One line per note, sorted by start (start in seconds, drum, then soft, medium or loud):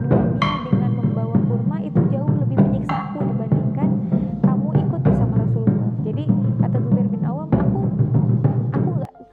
0.11 taiko loud
0.11 taiko low-mid loud
0.11 taiko high medium
0.27 taiko high soft
0.42 taiko rim medium
0.42 taiko high soft
0.57 taiko high soft
0.73 taiko low-mid loud
0.73 taiko high medium
0.88 taiko high soft
1.03 taiko low-mid medium
1.03 taiko high soft
1.20 taiko high soft
1.35 taiko low-mid loud
1.35 taiko high medium
1.51 taiko high soft
1.66 taiko high medium
1.82 taiko high soft
1.97 taiko low-mid loud
1.97 taiko high medium
2.12 taiko high soft
2.28 taiko low-mid medium
2.28 taiko high medium
2.44 taiko high soft
2.58 taiko loud
2.58 taiko mid medium
2.58 taiko high medium
2.75 taiko high soft
2.89 taiko rim medium
2.89 taiko high soft
3.06 taiko high soft
3.20 taiko mid loud
3.20 taiko high medium
3.36 taiko high soft
3.51 taiko mid loud
3.51 taiko high medium
3.67 taiko high soft
3.82 taiko mid medium
3.82 taiko high medium
3.98 taiko high soft
4.12 taiko medium
4.12 taiko high medium
4.29 taiko high soft
4.43 taiko mid medium
4.43 taiko high medium
4.59 taiko high soft
4.75 taiko mid loud
4.75 taiko high medium
4.90 taiko high soft
5.05 taiko loud
5.05 taiko low-mid medium
5.05 taiko high medium
5.21 taiko low-mid medium
5.21 taiko high soft
5.36 taiko low-mid medium
5.36 taiko high medium
5.52 taiko high soft
5.67 taiko low-mid loud
5.67 taiko high medium
5.83 taiko high soft
5.98 taiko high medium
6.13 taiko low-mid medium
6.13 taiko high soft
6.29 taiko low-mid medium
6.29 taiko high medium
6.44 taiko low-mid medium
6.44 taiko high soft
6.59 taiko low-mid medium
6.59 taiko high medium
6.75 taiko low-mid medium
6.75 taiko high soft
6.92 taiko high medium
7.07 taiko high soft
7.22 taiko high medium
7.38 taiko high soft
7.52 taiko medium
7.52 taiko low-mid loud
7.52 taiko mid loud
7.52 taiko high medium
7.69 taiko high medium
7.83 taiko low-mid medium
7.83 taiko mid medium
7.83 taiko high medium
7.99 taiko low-mid medium
7.99 taiko mid medium
7.99 taiko high soft
8.14 taiko low-mid medium
8.14 taiko mid medium
8.14 taiko high medium
8.29 taiko low-mid medium
8.29 taiko mid medium
8.29 taiko high soft
8.44 taiko low-mid medium
8.44 taiko mid loud
8.44 taiko high medium
8.61 taiko high soft
8.76 taiko low-mid medium
8.76 taiko mid medium
8.76 taiko high medium
8.92 taiko high soft